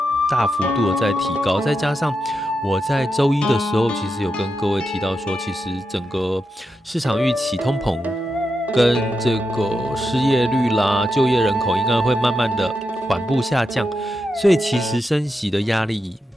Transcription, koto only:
0.62 3.43 C#3 soft
3.42 6.18 G#3 medium
3.89 5.73 D4 soft
4.34 6.19 G#4 soft
4.80 6.65 A4 soft
5.27 7.11 D5 soft
8.95 11.81 A2 medium
14.73 15.00 A2 soft

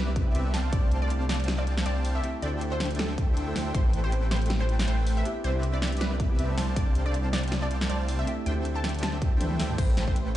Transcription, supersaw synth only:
0.00 0.33 C4 medium
0.00 0.33 G4 medium
0.00 0.33 B4 medium
0.00 0.33 D5 medium
0.00 0.33 E5 loud
0.35 0.52 C4 loud
0.35 0.52 G4 medium
0.35 0.52 B4 medium
0.35 0.52 D5 medium
0.35 0.52 E5 loud
0.54 0.71 C4 loud
0.54 0.71 C5 medium
0.54 0.71 D5 medium
0.54 0.71 F5 medium
0.54 0.71 G5 medium
0.54 0.71 A5 loud
0.73 0.89 C4 medium
0.73 0.89 C5 medium
0.73 0.90 D5 medium
0.73 0.89 F5 medium
0.73 0.90 G5 medium
0.73 0.89 A5 medium
0.92 1.84 C4 medium
0.92 1.84 C5 medium
0.92 1.84 D5 medium
0.92 1.84 F5 medium
0.92 1.84 G5 medium
0.92 1.84 A5 medium
1.86 2.23 C4 medium
1.86 2.23 C5 medium
1.86 2.23 D5 medium
1.86 2.23 F5 medium
1.86 2.23 G5 medium
1.86 2.23 A5 medium
2.42 3.35 D4 medium
2.42 3.35 A4 medium
2.42 3.35 C5 medium
2.42 3.35 E5 medium
2.42 3.35 G5 medium
3.37 3.54 D4 loud
3.37 3.54 A4 medium
3.37 3.54 C5 medium
3.37 3.54 E5 medium
3.37 3.54 G5 loud
3.56 3.73 D4 loud
3.56 3.73 A4 medium
3.56 3.73 C5 medium
3.56 3.73 E5 medium
3.56 3.73 G5 loud
3.75 3.91 A3 medium
3.75 3.91 A4 medium
3.75 3.91 B4 medium
3.75 3.91 C5 medium
3.75 3.91 G5 medium
3.93 4.86 A3 medium
3.93 4.86 A4 medium
3.93 4.86 B4 medium
3.93 4.86 C5 medium
3.93 4.86 G5 medium
4.88 5.24 A3 medium
4.88 5.24 A4 medium
4.88 5.24 B4 medium
4.88 5.24 C5 medium
4.88 5.24 G5 medium
5.44 6.37 C4 medium
5.44 6.37 G4 medium
5.44 6.37 B4 medium
5.44 6.37 D5 medium
5.44 6.37 E5 loud
6.39 6.56 C4 loud
6.39 6.56 G4 loud
6.39 6.56 B4 medium
6.39 6.56 D5 loud
6.39 6.56 E5 loud
6.58 6.74 C4 loud
6.58 6.74 C5 medium
6.58 6.74 D5 medium
6.58 6.74 F5 medium
6.58 6.74 G5 medium
6.58 6.74 A5 loud
6.76 6.93 C4 medium
6.76 6.93 C5 medium
6.76 6.93 D5 medium
6.76 6.93 F5 medium
6.76 6.93 G5 medium
6.76 6.93 A5 medium
6.95 7.88 C4 medium
6.95 7.88 C5 medium
6.95 7.88 D5 medium
6.95 7.88 F5 medium
6.95 7.88 G5 medium
6.95 7.88 A5 medium
7.90 8.26 C4 medium
7.90 8.26 C5 medium
7.90 8.26 D5 medium
7.90 8.26 F5 medium
7.90 8.26 G5 medium
7.90 8.26 A5 medium
8.46 9.39 D4 medium
8.46 9.39 A4 medium
8.46 9.39 C5 medium
8.46 9.39 E5 medium
8.46 9.39 G5 loud
9.41 9.57 D4 loud
9.41 9.57 A4 medium
9.41 9.57 C5 medium
9.41 9.57 E5 medium
9.41 9.57 G5 loud
9.59 9.76 D4 medium
9.59 9.76 A4 medium
9.59 9.76 C5 medium
9.59 9.76 E5 medium
9.59 9.76 G5 loud
9.78 9.95 A3 medium
9.78 9.95 A4 medium
9.78 9.95 B4 medium
9.78 9.95 C5 medium
9.78 9.95 G5 medium
9.97 10.37 A3 medium
9.97 10.37 A4 medium
9.97 10.37 B4 medium
9.97 10.37 C5 medium
9.97 10.37 G5 medium

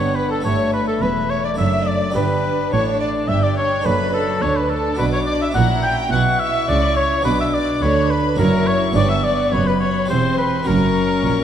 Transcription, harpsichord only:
0.00 0.41 G2 soft
0.00 0.41 B3 soft
0.00 0.41 D4 soft
0.00 0.42 G4 soft
0.40 1.53 A3 soft
0.40 1.54 E4 soft
0.40 1.54 A4 soft
0.45 0.98 G2 soft
1.02 1.55 E2 soft
1.54 2.11 A3 soft
1.54 2.10 D4 soft
1.54 2.13 A4 soft
1.59 2.11 F#2 soft
2.10 2.68 B3 soft
2.10 2.69 D4 soft
2.10 3.81 G4 soft
2.15 2.68 G2 soft
2.72 3.25 A2 soft
3.29 3.82 G2 soft
3.81 4.93 D4 soft
3.81 4.94 A4 soft
3.86 4.39 F#2 soft
4.42 4.95 D2 soft
4.95 5.52 D4 soft
4.95 5.53 F#4 soft
4.99 5.52 B2 soft
5.51 7.19 C#4 soft
5.51 7.20 E4 soft
5.51 7.21 F#4 soft
5.56 6.08 A#2 soft
6.13 6.65 B2 soft
6.69 7.22 C#3 soft
7.21 8.33 B3 soft
7.21 8.34 D4 soft
7.21 8.35 F#4 soft
7.25 7.78 B2 soft
7.83 8.35 D3 soft
8.35 8.92 C#4 soft
8.35 8.93 E4 soft
8.35 8.93 F#4 soft
8.39 8.92 F#2 soft
8.92 9.49 B3 soft
8.92 9.50 D4 soft
8.92 10.06 G4 soft
8.96 9.49 G2 soft
9.52 10.06 F#2 soft
10.05 10.63 C4 soft
10.05 10.64 E4 soft
10.05 10.65 G4 soft
10.10 10.63 E2 soft
10.63 11.43 C#4 soft
10.63 11.43 F#4 soft
10.67 11.21 F#2 soft
11.26 11.43 A#2 soft

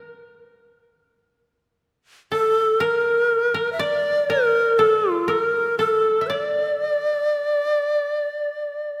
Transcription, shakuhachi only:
2.33 2.83 A4 medium
2.81 3.72 A#4 medium
3.73 3.82 E5 medium
3.81 4.32 D5 medium
4.30 4.80 A#4 medium
4.78 5.11 A4 medium
5.11 5.31 F4 medium
5.29 5.78 A#4 medium
5.78 6.29 A4 medium
6.27 6.39 C#5 medium
6.39 9.00 D5 medium

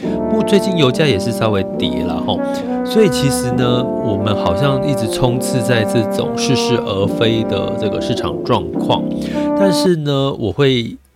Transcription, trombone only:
0.03 0.93 A3 medium
0.91 1.77 G3 medium
2.37 2.63 C#4 medium
2.62 2.68 A#3 soft
2.67 3.60 B3 medium
3.58 4.18 A3 medium
4.17 5.06 G3 medium
5.05 5.38 F3 medium
5.36 6.24 G3 medium
6.22 6.87 A#3 medium
7.08 8.46 G3 medium
9.34 9.86 D4 medium

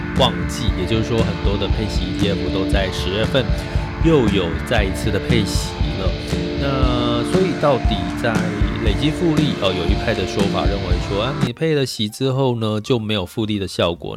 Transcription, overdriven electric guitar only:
0.00 0.15 D3 medium
0.00 0.17 F3 medium
0.00 0.18 A3 medium
0.00 0.18 D4 medium
0.16 0.66 D3 medium
0.16 0.44 F3 medium
0.16 0.43 A3 medium
0.16 0.40 D4 medium
0.40 0.68 F3 medium
0.40 0.68 A3 medium
0.40 0.69 D4 medium
0.67 1.18 D3 medium
0.67 0.96 F3 medium
0.67 0.95 A3 medium
0.67 0.93 D4 loud
0.93 1.20 F3 medium
0.93 1.21 A3 medium
0.93 1.22 D4 medium
1.19 1.46 D3 medium
1.19 1.45 F3 medium
1.19 1.44 A3 medium
1.19 1.43 D4 medium
1.44 1.70 D3 medium
1.44 1.71 F3 medium
1.44 1.72 A3 medium
1.44 1.73 D4 medium
1.70 1.99 D3 medium
1.70 1.97 F3 medium
1.70 1.96 A3 medium
1.70 1.96 D4 medium
1.96 2.21 D3 medium
1.96 2.22 F3 medium
1.96 2.23 A3 medium
1.96 2.24 D4 medium
2.21 2.71 D3 medium
2.21 2.50 F3 medium
2.21 2.49 A3 medium
2.21 2.47 D4 medium
2.48 2.72 F3 medium
2.48 2.74 A3 medium
2.48 2.75 D4 medium
2.72 3.23 D3 medium
2.72 3.01 F3 loud
2.72 2.99 A3 loud
2.72 2.97 D4 loud
2.98 3.24 F3 medium
2.98 3.25 A3 medium
2.98 3.26 D4 medium
3.23 3.51 D3 medium
3.23 3.50 F3 medium
3.23 3.49 A3 medium
3.23 3.48 D4 medium
3.48 3.73 D3 medium
3.48 3.74 F3 medium
3.48 3.75 A3 medium
3.48 3.76 D4 medium
3.73 4.03 D3 medium
3.73 4.02 F3 medium
3.73 4.02 A3 medium
3.73 4.00 D4 medium
4.00 4.26 D3 medium
4.00 4.27 F3 medium
4.00 4.28 A3 medium
4.00 4.29 D4 loud
4.26 4.77 D3 medium
4.26 4.55 F3 medium
4.26 4.54 A3 medium
4.26 4.52 D4 medium
4.53 4.77 F3 medium
4.53 4.79 A3 medium
4.53 4.79 D4 medium
4.77 5.28 D3 medium
4.77 5.06 F3 medium
4.77 5.04 A3 medium
4.77 5.02 D4 loud
5.04 5.29 F3 medium
5.04 5.30 A3 medium
5.04 5.30 D4 medium
5.29 5.55 D3 medium
5.29 5.55 F3 medium
5.29 5.53 A3 medium
5.29 5.52 D4 medium
5.53 5.78 D3 medium
5.53 5.79 F3 medium
5.53 5.81 A3 medium
5.53 5.82 D4 medium
5.80 6.07 D3 medium
5.80 6.07 F3 medium
5.80 6.06 A3 medium
5.80 6.04 D4 medium
6.05 6.30 D3 medium
6.05 6.32 F3 medium
6.05 6.32 A3 medium
6.05 6.33 D4 medium
6.31 6.81 D3 medium
6.31 6.59 F3 medium
6.31 6.57 A3 medium
6.31 6.56 D4 medium
6.57 6.83 F3 medium
6.57 6.82 A3 medium
6.57 6.81 D4 medium
6.83 7.33 D3 medium
6.83 7.34 A3 loud
6.83 7.34 D4 loud
6.83 7.35 F4 loud
7.33 7.59 D3 medium
7.33 7.59 A3 medium
7.33 7.60 D4 loud
7.33 7.61 F4 medium
7.59 7.82 D3 medium
7.59 7.83 A3 medium
7.59 7.85 D4 medium
7.59 7.84 F4 loud
7.84 8.35 D3 medium
7.84 8.35 A3 medium
7.84 8.36 D4 medium
7.84 8.37 F4 loud
8.36 8.61 D3 medium
8.36 8.61 A3 medium
8.36 8.62 D4 medium
8.36 8.62 F4 loud
8.62 8.86 D3 medium
8.62 8.87 A3 medium
8.62 8.87 D4 medium
8.62 8.88 F4 medium
8.87 9.37 D3 loud
8.87 9.38 A3 loud
8.87 9.39 D4 loud
8.87 9.40 F4 loud
9.39 9.62 D3 medium
9.39 9.62 A3 medium
9.39 9.63 D4 loud
9.39 9.63 F4 medium
9.63 9.87 D3 medium
9.63 9.88 A3 medium
9.63 9.89 D4 medium
9.63 9.89 F4 medium
9.89 10.38 D3 medium
9.89 10.39 A3 loud
9.89 10.39 D4 loud
9.89 10.40 F4 medium
10.39 10.63 D3 medium
10.39 10.64 A3 medium
10.39 10.65 D4 medium
10.39 10.65 F4 medium
10.64 10.89 D3 medium
10.64 10.89 A3 medium
10.64 10.89 D4 medium
10.64 10.90 F4 loud
10.89 11.41 C3 loud
10.89 11.41 E3 loud
10.89 11.42 G3 loud
10.89 11.43 C4 loud
10.89 11.43 E4 loud
11.41 11.47 C3 medium
11.41 11.47 E3 loud
11.41 11.47 G3 loud
11.41 11.47 C4 loud
11.41 11.47 E4 medium

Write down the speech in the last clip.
旺季，也就是说很多的配息 ETF 都在十月份 又有再一次的配息了。那所以到底在累积复利哦，有一派的说法认为说啊，你配了息之后呢，就没有复利的效果。